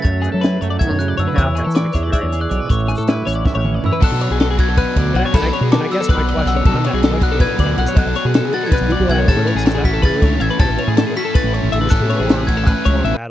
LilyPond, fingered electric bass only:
\new Staff \with { instrumentName = "Fingered electric bass" } { \clef bass \time 7/8 \key b \dorian \tempo 4 = 159 fis,8. fis8. fis,8 r16 fis,8. fis,16 r16 | e,8. e8. e,8 r16 e,8. b,,16 r16 | a,,8. a,8. a,,8 r16 a,,8. fis,16 r16 | b,,16 b,8 b,,4.~ b,,16 d,8 b,,16 r16 |
b,,16 b,,16 r16 b,8 r4 b,,8 b,,16 b,,8 | b,,16 b,8 b,,4.~ b,,16 d,8 b,,16 r16 | b,,16 b,,16 r16 b,8 r4 b,,8 b,,16 b,,8 | a,,16 a,8 a,,4.~ a,,16 cis,8 a,,16 r16 |
a,,16 a,,16 r16 a,8 r4 a,,8 a,,16 a,,8 | a,,16 a,8 a,,4.~ a,,16 cis,8 a,,16 r16 | }